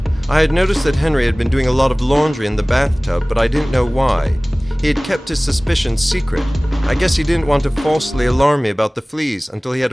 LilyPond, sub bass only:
\new Staff \with { instrumentName = "Sub bass" } { \clef bass \time 4/4 \key f \minor \tempo 4 = 171 f,,8 ees,,4. f,,4. c,8 | f,,2 r4 f,,4~ | f,,8 f,,2. f,,8 | f,,2 r4 f,,4~ |
f,,8 f,,4. aes,,2 | f,,2 r4 f,,4 | }